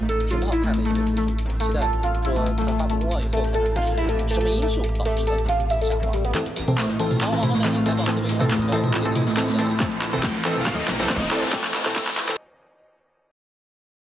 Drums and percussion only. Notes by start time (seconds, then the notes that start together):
0.09 closed hi-hat
0.20 closed hi-hat
0.31 closed hi-hat
0.42 closed hi-hat
0.52 closed hi-hat
0.64 closed hi-hat
0.74 closed hi-hat
0.85 closed hi-hat
0.95 closed hi-hat
1.07 closed hi-hat
1.17 closed hi-hat
1.28 closed hi-hat
1.38 closed hi-hat
1.50 closed hi-hat
1.60 closed hi-hat
1.71 closed hi-hat
1.82 closed hi-hat
1.93 closed hi-hat
2.03 closed hi-hat
2.15 closed hi-hat
2.25 closed hi-hat
2.36 closed hi-hat
2.46 closed hi-hat
2.58 closed hi-hat
2.68 closed hi-hat
2.79 closed hi-hat
2.90 closed hi-hat
3.01 closed hi-hat
3.11 closed hi-hat
3.23 closed hi-hat
3.33 closed hi-hat
3.44 closed hi-hat
3.54 closed hi-hat
3.66 closed hi-hat
3.76 closed hi-hat
3.87 closed hi-hat
3.98 closed hi-hat
4.09 closed hi-hat
4.19 closed hi-hat
4.31 closed hi-hat
4.41 closed hi-hat
4.52 closed hi-hat
4.62 closed hi-hat
4.74 closed hi-hat
4.84 closed hi-hat
4.95 closed hi-hat
5.05 closed hi-hat
5.17 closed hi-hat
5.27 closed hi-hat
5.38 closed hi-hat
5.49 closed hi-hat
5.60 closed hi-hat
5.70 closed hi-hat
5.81 closed hi-hat
5.92 closed hi-hat
6.03 closed hi-hat
6.13 closed hi-hat
6.25 closed hi-hat
6.35 clap, closed hi-hat, tambourine
6.46 open hi-hat
6.56 closed hi-hat, open hi-hat, tambourine
6.68 closed hi-hat, mid tom, tambourine
6.78 snare, clap, closed hi-hat, tambourine
6.89 snare, closed hi-hat
6.99 open hi-hat, tambourine
7.11 closed hi-hat, mid tom, tambourine
7.21 clap, closed hi-hat, tambourine
7.32 snare, closed hi-hat
7.42 closed hi-hat, mid tom, open hi-hat, tambourine
7.54 snare, closed hi-hat, tambourine
7.64 snare, clap, closed hi-hat, tambourine
7.76 closed hi-hat
7.86 closed hi-hat, open hi-hat, tambourine
7.97 snare, closed hi-hat, tambourine
8.08 clap, closed hi-hat, tambourine
8.19 closed hi-hat
8.29 snare, closed hi-hat, open hi-hat, tambourine
8.40 snare, closed hi-hat, mid tom, tambourine
8.50 snare, clap, closed hi-hat, tambourine
8.62 closed hi-hat
8.72 closed hi-hat, open hi-hat, tambourine
8.84 closed hi-hat, mid tom, tambourine
8.94 clap, closed hi-hat, tambourine
9.05 closed hi-hat
9.15 closed hi-hat, mid tom, open hi-hat, tambourine
9.27 snare, closed hi-hat, tambourine
9.37 snare, clap, closed hi-hat, tambourine
9.48 snare, closed hi-hat
9.58 closed hi-hat, open hi-hat, tambourine
9.70 closed hi-hat, tambourine
9.80 kick, clap, closed hi-hat, tambourine
9.92 open hi-hat
10.01 clap, closed hi-hat, open hi-hat, tambourine
10.13 closed hi-hat, mid tom, tambourine
10.23 kick, snare, clap, closed hi-hat
10.34 snare, closed hi-hat
10.45 clap, open hi-hat, tambourine
10.56 closed hi-hat, mid tom, tambourine
10.66 kick, clap, closed hi-hat, tambourine
10.78 snare, closed hi-hat
10.87 clap, closed hi-hat, mid tom, open hi-hat, tambourine
10.99 snare, closed hi-hat, tambourine
11.10 kick, snare, clap, closed hi-hat
11.21 closed hi-hat
11.31 snare, clap, closed hi-hat, open hi-hat, tambourine
11.37 snare, closed hi-hat
11.42 snare, closed hi-hat, tambourine
11.48 snare, closed hi-hat
11.52 kick, clap, closed hi-hat, tambourine
11.64 clap, closed hi-hat
11.74 snare, clap, closed hi-hat, open hi-hat, tambourine
11.86 clap, closed hi-hat, mid tom, tambourine
11.95 kick, snare, clap, closed hi-hat, tambourine
12.07 clap, open hi-hat
12.18 clap, open hi-hat, tambourine
12.29 clap, closed hi-hat, mid tom, tambourine